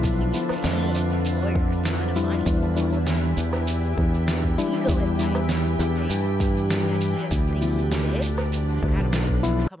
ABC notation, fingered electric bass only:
X:1
M:4/4
L:1/16
Q:1/4=99
K:Ddor
V:1 name="Fingered electric bass" clef=bass
B,,,2 z2 F,,12 | E,,6 E,,4 E,,4 z2 | E,,6 E,,2 G,,6- G,, z | D,,8- D,,2 D,, B,,,4- B,,, |]